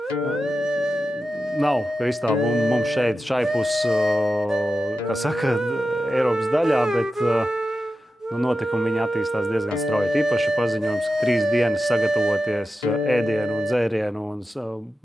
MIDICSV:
0, 0, Header, 1, 3, 480
1, 0, Start_track
1, 0, Tempo, 1086957
1, 51, Time_signature, 4, 2, 24, 8
1, 2450, Tempo, 1045296
1, 6207, End_track
2, 0, Start_track
2, 0, Title_t, "Shakuhachi"
2, 0, Program_c, 0, 77
2, 0, Note_on_c, 0, 70, 71
2, 51, Note_off_c, 0, 70, 0
2, 51, Note_on_c, 0, 70, 99
2, 210, Note_off_c, 0, 70, 0
2, 210, Note_on_c, 0, 74, 99
2, 536, Note_on_c, 0, 75, 89
2, 543, Note_off_c, 0, 74, 0
2, 1020, Note_off_c, 0, 75, 0
2, 1026, Note_on_c, 0, 74, 107
2, 1366, Note_off_c, 0, 74, 0
2, 1505, Note_on_c, 0, 75, 115
2, 1960, Note_off_c, 0, 75, 0
2, 1981, Note_on_c, 0, 74, 82
2, 2199, Note_off_c, 0, 74, 0
2, 2219, Note_on_c, 0, 70, 90
2, 2702, Note_on_c, 0, 69, 95
2, 2709, Note_off_c, 0, 70, 0
2, 2937, Note_off_c, 0, 69, 0
2, 2940, Note_on_c, 0, 69, 112
2, 3082, Note_off_c, 0, 69, 0
2, 3082, Note_on_c, 0, 67, 112
2, 3160, Note_off_c, 0, 67, 0
2, 3185, Note_on_c, 0, 68, 108
2, 3235, Note_off_c, 0, 68, 0
2, 3235, Note_on_c, 0, 69, 108
2, 3526, Note_off_c, 0, 69, 0
2, 3672, Note_on_c, 0, 70, 92
2, 4350, Note_on_c, 0, 75, 70
2, 4357, Note_off_c, 0, 70, 0
2, 4383, Note_on_c, 0, 74, 104
2, 4390, Note_off_c, 0, 75, 0
2, 4851, Note_off_c, 0, 74, 0
2, 4862, Note_on_c, 0, 75, 113
2, 5124, Note_off_c, 0, 75, 0
2, 5124, Note_on_c, 0, 74, 113
2, 5326, Note_off_c, 0, 74, 0
2, 5326, Note_on_c, 0, 74, 107
2, 5685, Note_off_c, 0, 74, 0
2, 5810, Note_on_c, 0, 74, 88
2, 6207, Note_off_c, 0, 74, 0
2, 6207, End_track
3, 0, Start_track
3, 0, Title_t, "Koto"
3, 0, Program_c, 1, 107
3, 43, Note_on_c, 1, 50, 57
3, 1001, Note_off_c, 1, 50, 0
3, 1006, Note_on_c, 1, 50, 67
3, 2201, Note_on_c, 1, 46, 58
3, 2443, Note_off_c, 1, 50, 0
3, 3652, Note_off_c, 1, 46, 0
3, 4361, Note_on_c, 1, 50, 64
3, 5786, Note_off_c, 1, 50, 0
3, 5792, Note_on_c, 1, 50, 64
3, 6207, Note_off_c, 1, 50, 0
3, 6207, End_track
0, 0, End_of_file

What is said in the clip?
nav kristāla mums šeit, šai pusē, kā saka, Eiropas daļā, bet uh, nu, notikumi attīstās diezgan strauji. Tīpaši paziņojums, ka trīs dienas sagatavoties eh, ēdienu un dzērienu un eh,